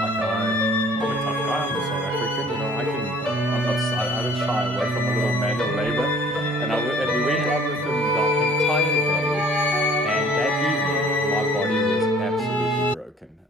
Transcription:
Already playing: cello A2, viola E5, violin E6
0.21 cello A2, violin C#5 A6, viola D5
0.60 violin C#5, viola C#5
0.99 cello C#3, violin A4 G#6
1.37 violin A4
1.74 cello C#3, violin A4, viola B4
2.12 violin A4 F#6
2.48 cello C#3, violin A4 E6, viola A4
2.86 violin A4, viola C#5
3.24 cello B2, viola D5, violin D5 F#6
3.64 violin D5
4.00 cello B2, violin D5, viola E5
4.41 violin D5
4.79 cello B2, violin D5 B6, viola D5
5.19 viola C#5, violin D5
5.59 cello D3, violin B4 A6, viola D5
5.98 viola B4, violin B4
6.34 cello D3, violin B4, viola E5
6.71 violin B4 A6, viola D5
7.07 cello D3, violin B4 B6
7.47 violin B4 C#7
7.57 violin B6
7.66 violin A6
7.75 violin B6
7.82 cello D3, violin A4 D7, viola B4
8.57 viola A4, violin B4
8.94 violin A4, viola D5
9.34 violin G#4 C#7
9.72 violin F#4
10.08 cello C#3, violin A4 B6, viola E5
10.45 violin G#4, viola D5
10.85 violin A4, viola C#5
11.23 viola G#4
11.61 cello A2, viola A4, violin B4 A6
12.00 violin A4
12.39 cello B2, violin G#4 E6, viola G#4

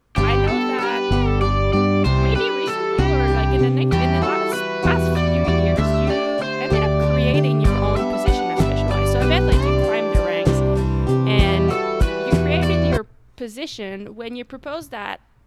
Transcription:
0.16 fingered electric bass G1, steel-string acoustic guitar G2 D3 G3 B3 D4 G4, electric slide guitar G4
0.47 steel-string acoustic guitar G3 B3 D4 G4, electric slide guitar A4
0.78 steel-string acoustic guitar G3 B3 D4 G4, electric slide guitar B4
1.10 fingered electric bass G1, steel-string acoustic guitar G2 D3 G3 B3 D4 G4
1.28 electric slide guitar A4
1.41 steel-string acoustic guitar G3 B3 D4, electric slide guitar D5
1.45 steel-string acoustic guitar G4
1.73 fingered electric bass G2, steel-string acoustic guitar B3 D4 G4, electric slide guitar D5
1.77 steel-string acoustic guitar G3
2.04 fingered electric bass C2, steel-string acoustic guitar C3 E3 G3 D4 G4, electric slide guitar C5
2.35 steel-string acoustic guitar G3 D4 G4, electric slide guitar B4
2.66 steel-string acoustic guitar E3 G3 D4 G4, electric slide guitar A4
2.98 fingered electric bass C2, steel-string acoustic guitar C3 E3 G3 D4 G4, electric slide guitar G4
3.28 steel-string acoustic guitar E3 G3 D4 G4
3.59 fingered electric bass C3, steel-string acoustic guitar G3 D4 G4
3.92 steel-string acoustic guitar E2 B2 E3 G3 E4, fingered electric bass E2, electric slide guitar G4
4.22 steel-string acoustic guitar E3 G3 E4 F#4, electric slide guitar A4
4.52 steel-string acoustic guitar E3 G3 E4 F#4, electric slide guitar B4
4.83 fingered electric bass E2, steel-string acoustic guitar E2 B2 E3 G3 E4 F#4
5.13 steel-string acoustic guitar E3 G3 E4 F#4, electric slide guitar D5
5.45 fingered electric bass E2, steel-string acoustic guitar G3 E4 F#4, electric slide guitar D5
5.49 steel-string acoustic guitar E3
5.76 fingered electric bass D2, steel-string acoustic guitar D3 A3 D4 G4, electric slide guitar E5
6.07 steel-string acoustic guitar A3 D4 G4, electric slide guitar D5
6.38 steel-string acoustic guitar D3 A3 D4 G4
6.42 electric slide guitar C5
6.70 fingered electric bass D2, steel-string acoustic guitar D3 A3 D4 G4, electric slide guitar D5
7.01 steel-string acoustic guitar D3 A3 D4 G4
7.34 fingered electric bass D3, steel-string acoustic guitar A3 D4 G4
7.65 fingered electric bass G1, steel-string acoustic guitar G2 D3 G3 B3 D4 G4, harmonium G3 D4 B4, electric slide guitar D5, kick, closed hi-hat
7.96 steel-string acoustic guitar B3 D4 G4, electric slide guitar E5, closed hi-hat
8.01 steel-string acoustic guitar G3
8.26 steel-string acoustic guitar G3 B3 D4 G4, electric slide guitar F#5, kick, closed hi-hat
8.57 fingered electric bass G1, steel-string acoustic guitar G2 D3 G3 B3 D4 G4, electric slide guitar E5, snare, closed hi-hat
8.88 steel-string acoustic guitar G3 B3 D4 G4, electric slide guitar D5, closed hi-hat
9.20 fingered electric bass B1, steel-string acoustic guitar B3 D4 G4, electric slide guitar B4, closed hi-hat
9.24 steel-string acoustic guitar G3
9.51 fingered electric bass C2, steel-string acoustic guitar C3 E3 G3 D4 G4, harmonium E3 C5, electric slide guitar D5, kick, closed hi-hat
9.82 steel-string acoustic guitar G3 D4 G4, closed hi-hat
10.14 steel-string acoustic guitar E3 G3 D4 G4, kick, closed hi-hat
10.45 fingered electric bass C2, steel-string acoustic guitar C3 E3 G3 D4 G4, snare, closed hi-hat
10.75 steel-string acoustic guitar E3 G3 D4 G4, closed hi-hat
11.07 fingered electric bass C3, steel-string acoustic guitar G3 D4 G4, closed hi-hat
11.38 fingered electric bass E2, steel-string acoustic guitar E2 B2 E3 G3 E4, harmonium G3 F#5, electric slide guitar G4, kick, closed hi-hat
11.68 steel-string acoustic guitar E3 G3 E4 F#4, electric slide guitar A4, closed hi-hat
12.00 steel-string acoustic guitar E3 G3 E4 F#4, electric slide guitar B4, kick, closed hi-hat
12.30 steel-string acoustic guitar E2 B2 E3 G3 E4 F#4, fingered electric bass E2, snare, closed hi-hat
12.61 steel-string acoustic guitar E3 G3 E4 F#4, electric slide guitar D5, closed hi-hat
12.92 fingered electric bass C#2, steel-string acoustic guitar E3 G3 E4 F#4, electric slide guitar C5, closed hi-hat

